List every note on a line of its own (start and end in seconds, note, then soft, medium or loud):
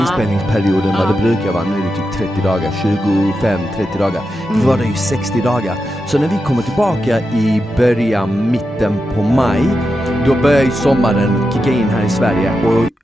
0.00 0.11 A2 soft
0.00 0.12 A2 soft
0.00 0.19 A2 soft
0.00 0.18 E3 soft
0.00 0.38 A3 soft
0.00 0.17 D4 soft
0.00 0.62 D4 soft
0.00 0.18 A4 soft
0.00 1.10 A4 soft
0.00 0.15 C#5 medium
0.00 1.35 D5 soft
0.00 0.16 A5 medium
0.15 0.83 G1 soft
0.15 4.54 G2 soft
0.15 2.31 G2 soft
0.15 2.33 G2 soft
0.15 1.61 B4 medium
0.15 1.23 G5 medium
0.39 0.78 D3 soft
0.39 1.84 A3 soft
0.64 2.38 D4 soft
0.64 1.02 B4 soft
0.87 1.26 D3 soft
0.87 1.59 B4 soft
1.12 1.51 D4 soft
1.12 2.38 A4 soft
1.24 1.42 A5 medium
1.36 1.76 D3 soft
1.36 2.38 D5 soft
1.41 1.59 C#6 medium
1.59 3.08 B4 soft
1.59 2.00 B4 soft
1.59 2.34 D5 soft
1.59 2.15 B5 medium
1.85 2.26 D3 soft
1.85 2.37 A3 soft
2.10 2.38 D3 soft
2.10 2.35 D4 soft
2.17 2.35 A5 medium
2.34 4.56 G2 soft
2.34 4.54 G2 soft
2.34 2.72 E5 medium
2.34 3.08 G5 medium
2.59 2.99 E3 soft
2.59 4.06 F#3 soft
2.72 3.08 D5 soft
2.84 4.61 E4 soft
2.84 3.24 B4 soft
3.08 3.49 E3 soft
3.08 3.82 B4 soft
3.08 3.83 C#5 soft
3.08 3.27 A5 medium
3.26 3.45 B5 medium
3.33 3.74 E4 soft
3.33 4.61 F#4 soft
3.43 3.82 A5 medium
3.58 3.98 E3 soft
3.58 4.60 E5 soft
3.81 5.31 B4 soft
3.81 4.58 B4 soft
3.81 4.23 B4 soft
3.81 4.01 B5 medium
4.01 4.20 C#6 medium
4.08 4.48 E3 soft
4.08 4.61 F#3 soft
4.21 4.39 A5 medium
4.33 4.61 E3 soft
4.33 4.58 E4 soft
4.41 4.59 B5 medium
4.57 5.29 G1 soft
4.57 6.93 G2 soft
4.57 6.85 G2 soft
4.57 6.86 G2 soft
4.57 4.95 E5 medium
4.57 6.07 A5 medium
4.83 5.23 D3 soft
4.83 6.35 A3 soft
4.95 5.33 D5 soft
5.07 6.93 G4 soft
5.07 5.48 B4 soft
5.33 5.74 D3 soft
5.33 6.09 B4 soft
5.33 6.10 C#5 medium
5.59 6.00 D4 soft
5.59 7.70 A4 soft
5.84 6.26 D3 soft
5.84 6.93 G5 soft
6.10 6.89 B4 soft
6.10 6.93 B4 soft
6.10 6.52 B4 soft
6.10 6.89 G5 medium
6.36 6.78 D3 soft
6.36 7.17 A3 soft
6.62 6.93 D3 soft
6.62 6.89 D4 soft
6.88 7.66 A1 soft
6.88 8.47 A2 soft
6.88 9.25 A2 soft
6.88 9.33 A2 soft
6.88 7.62 A4 soft
6.88 7.68 E5 medium
7.15 7.59 E3 soft
7.15 8.78 A3 soft
7.42 7.98 E4 soft
7.42 7.86 A4 soft
7.69 8.12 E3 soft
7.69 8.07 A4 soft
7.69 8.51 A4 soft
7.69 8.91 D5 soft
7.96 8.39 D4 soft
7.96 9.67 E4 soft
8.11 8.51 G4 soft
8.22 8.66 E3 soft
8.22 10.24 E5 soft
8.49 9.25 D3 soft
8.49 8.93 A4 soft
8.49 8.90 A4 soft
8.49 9.26 A4 soft
8.49 9.33 A4 soft
8.49 9.26 D5 soft
8.76 9.18 E3 soft
8.76 9.33 A3 soft
8.90 9.29 G4 soft
9.02 9.33 E3 soft
9.02 9.29 D4 soft
9.28 9.96 E1 medium
9.28 11.51 E1 soft
9.28 11.51 E2 soft
9.28 11.59 E2 soft
9.28 10.80 E3 medium
9.28 9.47 G3 soft
9.28 11.51 G3 soft
9.28 11.52 B3 soft
9.28 9.47 E4 soft
9.28 10.81 G4 medium
9.28 11.51 G4 medium
9.28 9.46 B4 soft
9.28 11.56 B4 soft
9.28 10.77 E5 medium
9.47 9.67 B3 soft
9.47 10.99 B3 soft
9.47 9.67 G4 soft
9.66 9.86 G3 soft
9.66 9.86 E4 soft
9.66 10.80 E4 soft
9.66 9.86 B4 soft
9.85 10.05 B3 soft
9.85 10.05 G4 soft
9.85 11.58 G4 soft
10.04 10.71 E1 medium
10.04 10.23 G3 soft
10.04 10.77 B3 soft
10.04 10.22 E4 soft
10.04 10.77 E4 soft
10.04 10.77 G4 soft
10.04 10.23 B4 soft
10.23 10.43 B3 soft
10.23 10.43 G4 soft
10.23 10.44 G4 soft
10.23 12.47 E5 soft
10.43 10.62 G3 soft
10.43 10.62 E4 soft
10.43 10.62 B4 soft
10.43 11.58 G5 soft
10.61 10.80 B3 soft
10.61 10.80 G4 soft
10.61 11.58 B4 soft
10.79 11.46 E1 soft
10.79 10.97 G3 soft
10.79 11.54 G3 medium
10.79 11.51 B3 soft
10.79 10.97 E4 soft
10.79 11.92 E4 soft
10.79 11.51 E4 soft
10.79 11.51 G4 soft
10.79 11.54 B4 medium
10.79 10.98 B4 soft
10.79 11.51 G5 medium
10.98 11.17 B3 soft
10.98 11.35 B3 soft
10.98 11.17 G4 soft
10.98 11.18 G4 soft
11.16 11.58 B2 soft
11.16 11.35 G3 soft
11.16 11.35 E4 soft
11.16 11.37 B4 soft
11.34 11.54 B3 soft
11.34 11.58 B3 soft
11.34 11.54 G4 soft
11.34 11.55 G4 soft
11.53 12.88 A1 medium
11.53 12.21 A1 medium
11.53 12.88 A2 soft
11.53 12.28 F#3 medium
11.53 11.71 A3 soft
11.53 12.88 A3 medium
11.53 12.88 C#4 soft
11.53 11.71 E4 soft
11.53 12.28 A4 medium
11.53 12.88 A4 medium
11.53 11.72 C#5 soft
11.53 12.88 C#5 soft
11.53 12.26 F#5 medium
11.72 11.92 C#4 soft
11.72 11.93 A4 soft
11.90 12.10 A3 soft
11.90 12.10 E4 soft
11.90 12.88 E4 soft
11.90 12.11 C#5 soft
12.09 12.29 C#4 soft
12.09 12.88 A4 soft
12.09 12.30 A4 soft
12.27 12.88 A1 medium
12.27 12.88 E3 medium
12.27 12.46 A3 soft
12.27 12.88 C#4 soft
12.27 12.46 E4 soft
12.27 12.88 E4 soft
12.27 12.88 A4 medium
12.27 12.88 A4 soft
12.27 12.83 C#5 soft
12.27 12.47 C#5 soft
12.27 12.88 E5 medium
12.46 12.66 C#4 soft
12.46 12.67 A4 soft
12.46 12.88 E5 soft
12.66 12.85 A3 soft
12.66 12.85 E4 soft
12.66 12.86 C#5 soft
12.66 12.88 A5 soft
12.84 12.88 C#4 soft
12.84 12.88 C#5 soft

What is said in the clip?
inspelningsperiod än vad Ja. det brukar vara, nu är det typ 30 dagar, 25-30 dagar Vi Mm. var där i 60 dagar Så när vi kommer tillbaka i början, mitten på maj Då börjar ju sommaren kicka in här i Sverige och